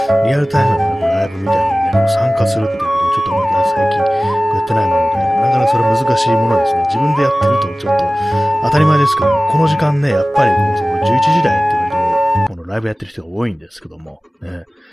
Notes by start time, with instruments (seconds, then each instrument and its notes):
Already playing: tanpura C#2 G#2 C#3
0.08 bansuri E5, tabla na, tabla ge
0.33 tanpura G#2
0.54 bansuri A5, tabla na, tabla ge
0.78 bansuri G5, tabla ge
0.88 tanpura C#3
1.01 bansuri E5, tabla te
1.13 tabla te
1.24 tabla ke
1.35 tabla te
1.43 tanpura C#3, tabla na, tabla ge
1.48 bansuri A5
1.69 bansuri G5, tabla te
1.93 tanpura G#2, bansuri E5, tabla na, tabla ge
2.39 tabla tin, tabla ge
2.48 tanpura C#3
2.62 tabla na
2.74 tabla ke
2.79 bansuri D6
2.85 bansuri C#6, tabla na
3.03 tanpura C#3
3.31 bansuri A5, tabla tin, tabla ge
3.38 bansuri C6
3.44 bansuri A5
3.54 tanpura C#2, tabla na
3.66 tabla ke
3.76 bansuri G#5, tabla tin, tabla ge
3.99 bansuri G5, tabla na
4.12 tanpura G#2
4.22 bansuri A5, tabla tin, tabla ge
4.30 bansuri C6
4.34 bansuri A5
4.66 tanpura C#3, bansuri A5, tabla na
4.91 tabla na
5.15 bansuri G5, tabla tin, tabla ge
5.20 tanpura C#3
5.38 tabla na
5.60 bansuri A5, tabla tin
5.75 tanpura C#2
5.83 tabla na
6.04 bansuri A5, tabla tin
6.28 tanpura G#2, tabla na
6.51 bansuri G5, tabla na
6.82 tanpura C#3
6.95 bansuri A5, tabla tin
7.18 bansuri C#6, tabla na
7.36 tanpura C#3
7.41 tabla na, tabla ge
7.86 bansuri G#5, tabla na, tabla ge
7.91 tanpura C#2
8.09 tabla te
8.20 tabla ge
8.31 bansuri A5, tabla na, tabla ge
8.44 tanpura G#2
8.54 tabla te
8.77 bansuri C#6, tabla na, tabla ge
8.98 tanpura C#3, tabla te
9.22 bansuri A5, tabla na, tabla ge
9.50 tanpura C#3
9.67 tabla tin, tabla ge
10.04 tanpura C#2
10.11 tabla na
10.34 bansuri G#5, tabla na
10.56 tanpura G#2, tabla tin, tabla ge
10.74 bansuri G#5
10.81 bansuri G5
11.02 bansuri A5, tabla tin, tabla ge
11.11 tanpura C#3
11.24 tabla na
11.35 tabla ke
11.46 bansuri G#5, tabla tin, tabla ge
11.63 tanpura C#3
11.90 bansuri A5, tabla na
12.13 tabla na
12.17 tanpura C#2
12.35 bansuri G#5, tabla tin, tabla ge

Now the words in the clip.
リアルタイムのね、こうライブみたいなのにね、こう参加するっていうことでちょっとあんまり最近やってないもので、なかなかそれ難しいものですね。自分でやってるとちょっと 当たり前ですけども、この時間ね、やっぱりこうその11時台って割とこのライブやってる人が多いんですけども、ね、